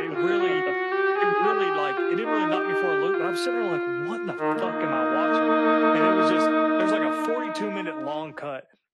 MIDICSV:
0, 0, Header, 1, 2, 480
1, 0, Start_track
1, 0, Key_signature, -3, "major"
1, 0, Tempo, 1047120
1, 410, Time_signature, 3, 2, 24, 8
1, 900, Tempo, 1149425
1, 1380, Tempo, 1265823
1, 2340, Tempo, 1242236
1, 3429, End_track
2, 0, Start_track
2, 0, Title_t, "Viola"
2, 0, Program_c, 0, 41
2, 68, Note_on_c, 0, 65, 67
2, 177, Note_off_c, 0, 65, 0
2, 182, Note_on_c, 0, 66, 69
2, 414, Note_off_c, 0, 66, 0
2, 420, Note_on_c, 0, 67, 77
2, 535, Note_off_c, 0, 67, 0
2, 541, Note_on_c, 0, 68, 68
2, 655, Note_off_c, 0, 68, 0
2, 661, Note_on_c, 0, 67, 65
2, 903, Note_on_c, 0, 65, 61
2, 905, Note_off_c, 0, 67, 0
2, 1018, Note_off_c, 0, 65, 0
2, 1024, Note_on_c, 0, 63, 55
2, 1136, Note_off_c, 0, 63, 0
2, 1139, Note_on_c, 0, 67, 65
2, 1382, Note_off_c, 0, 67, 0
2, 1390, Note_on_c, 0, 65, 56
2, 1867, Note_off_c, 0, 65, 0
2, 1868, Note_on_c, 0, 51, 57
2, 1948, Note_off_c, 0, 51, 0
2, 1950, Note_on_c, 0, 63, 61
2, 1951, Note_on_c, 0, 58, 49
2, 2892, Note_off_c, 0, 58, 0
2, 3214, Note_off_c, 0, 63, 0
2, 3429, End_track
0, 0, End_of_file